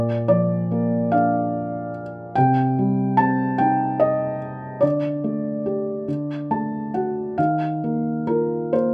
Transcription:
felt piano
Already playing: A#2 D5
0.28 F3 D5
0.71 A#3
1.12 D4 F5
2.35 C3 G5
2.79 G3
3.17 C4 A5
3.58 D#4 G5
4.00 D#5
4.81 D3 D5
5.24 A3
5.66 G4
6.08 D3
6.51 A3 A5
6.94 F#4 F#5
7.38 D#3 F5
7.84 A#3
8.27 F4 A#4
8.73 A#3 C5

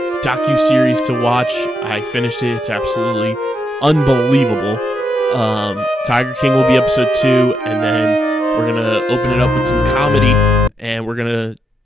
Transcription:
pipe organ
Already playing: F4
0.11 D5
0.31 D#4 D#5
0.92 C5
1.12 G4 D5
1.33 D#5
1.53 F4 D5
1.73 G4
1.93 G#4
2.13 A#4
2.33 G#4
2.73 G4 C5
2.94 F4
3.13 C5
3.34 A#4
3.54 G#4
3.94 G4 B4
4.34 F4
4.55 D5
4.74 G#4 C5
4.95 B4
5.15 G4
5.35 B4
5.56 D5
5.76 D#5
5.96 D5
6.37 C5 D#5
6.57 A#4
6.78 G#4
6.98 G4
7.19 F4
7.59 D#4 G5
7.79 F5
8.00 D#5
8.20 D5
8.40 C5
8.61 A#4
8.82 F4 C5
9.22 C2 C3
9.43 D#4
9.63 A#1 A#2 F4
9.84 G4
10.04 G#1 G#2 G#4

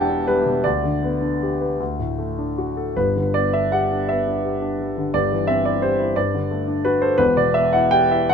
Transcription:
grand piano
Already playing: E1 E2 B2 B3 D4 G4 E5 F#5 G5 A5
0.10 D4
0.28 G3 B4
0.46 B2
0.64 D2 D5
0.83 D3
1.02 B3
1.22 D4
1.42 G4
1.61 B4
1.80 D2
1.99 A2
2.19 A3
2.38 D4
2.58 F#4
2.77 A4
2.96 G1 G2 B4
3.16 D3
3.34 B3 D5
3.53 D4 E5
3.72 G4 F#5
3.91 D4
4.09 B3 E5
4.27 D4
4.44 G4
4.62 D4
4.80 G3
4.97 D3
5.14 G1 G2 D5
5.31 E3
5.47 C4 E5
5.65 E4 D5
5.82 G4 C5
5.99 E4
6.16 G2 D5
6.34 D3
6.51 A3
6.68 D4
6.85 F#4 B4
7.02 A4 C5
7.18 E1 E2 B4
7.37 B2 D5
7.54 B3 E5
7.73 E4 F#5
7.91 G4 G5
8.11 E4 E5
8.29 D2 F#5

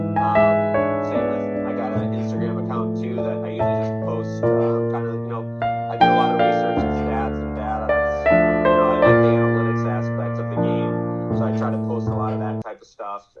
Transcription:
grand piano
Already playing: G#2 B4 E5
0.00 E3
0.16 G#5
0.35 G#3 E5
0.74 D4 C#5
1.15 B3 B4 D5
1.56 D4
1.95 A2
2.37 F3
2.76 A3
3.18 A4 D5
3.59 A2 A4 C#5 E5 A5
4.02 E3 C#5
4.43 A#2 F4 A#4 D5
5.62 F5
6.00 F3 A#3 D4 G5
6.39 A4 D5 F5
6.77 D2
7.89 D5
8.26 E5
8.30 F3 A3 D4
8.65 C5
9.02 A#2 F4 A#4 D5
10.57 F3 A#3 D4
11.30 A2
12.07 A2

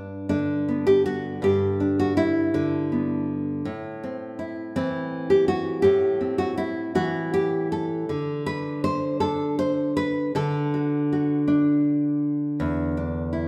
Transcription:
nylon-string guitar
Already playing: G2 G3 D4
0.29 D3 D4
0.68 B3
0.87 G4
1.06 F#4
1.42 G2 G4
1.80 D4
1.99 F#4
2.17 E4
2.54 D3 D4
2.92 B3
3.65 A2
4.04 C4
4.39 E4
4.76 E3 C4
5.30 G4
5.48 F#4
5.82 A2 G4
6.21 C4
6.38 F#4
6.58 E4
6.95 E3 F#4
7.34 G4
7.72 A4
8.09 D3
8.46 B4
8.84 C5
9.20 D4 A4
9.59 C5
9.97 B4
10.35 D3 A4
10.74 F#4
11.13 F#4
11.48 D4
12.60 E2
12.97 D4
13.33 E4

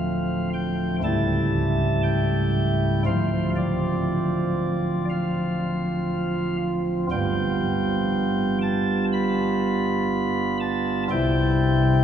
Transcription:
pipe organ
Already playing: D1 D2 F3 A3 C4 F5
0.54 G5
1.03 C#1 C#2 G3 A3 E4 A5
2.03 G5
3.06 D1 D2 F3 C4 F4 F5
3.56 D5
5.09 F5
7.11 G1 G2 G3 B3 F4 G5
8.62 A5
9.12 B5
10.60 A5
11.10 C2 C3 G3 C4 E4 G5

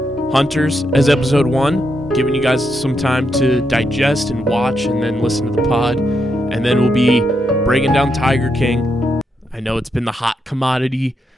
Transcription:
felt piano
Already playing: B1 F#2 D#4 F#4 C#5 D#5
0.17 D#4
0.55 F#2
0.93 B1 B4
1.34 D#3
1.73 D#4
2.10 F#4 G#4
2.52 D#4
2.94 F#2
3.33 C#2 C#5
3.73 G#2
4.10 D#4
4.47 G#3 B4
4.84 D#4
5.22 G#2
5.58 C#2 A#4
5.97 G#3
6.33 D#4
6.71 G#3 G#4
7.08 D#4 A#4
7.29 B4
7.49 G#2 C#5
7.88 D#2 G#5
8.25 A#2
8.63 A#3
9.02 D#4

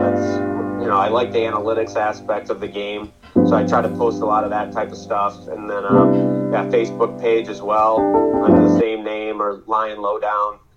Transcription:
grand piano
Already playing: G2 A3 B3 D4 F4
3.36 G2 F3 B3
5.89 C3 G3
5.93 B3 D4 E4
7.97 D4 G4
8.14 E4 A4
8.33 D4 G4
8.47 G2 F3 A3
8.52 B3 D4 E4

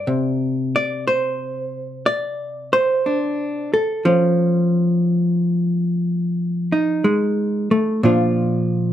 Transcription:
hollow-body jazz guitar
Already playing: D5
0.07 C3
0.76 D5
1.07 C5
2.06 D5
2.73 C5
3.06 D4
3.74 A4
4.05 F3 C#4
6.72 D#4
7.04 G#3
7.71 A3
8.03 A#2 F3 D4 F4

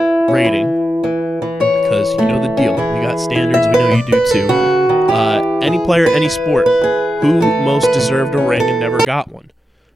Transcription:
steel-string acoustic guitar
Already playing: E2 E4
0.28 C#4
0.45 E2 E3
1.04 E2 E3
1.42 E3
1.60 A2 C#5
2.18 A2 A3
2.57 C#4
2.77 E2 E3 E4 G#4
3.35 E2 E4
3.54 E5
3.74 E4 B4
3.91 B2 D5
4.12 B4
4.31 A4
4.49 C#3 F#4
4.89 D#3
5.08 E2 E3 E4 G4
5.67 E2 G#4
6.06 B4
6.23 E2 E4
6.66 B4
6.81 E2 G#4
7.22 E4
7.40 A2 E3 A3 A4
7.83 B4
7.98 A2 A3
8.37 C#4
8.56 A2 A4
8.99 C#5

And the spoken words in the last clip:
rating because you know the deal. We got standards. We know you do too. Uh, any player, any sport, who most deserved a ring and never got one.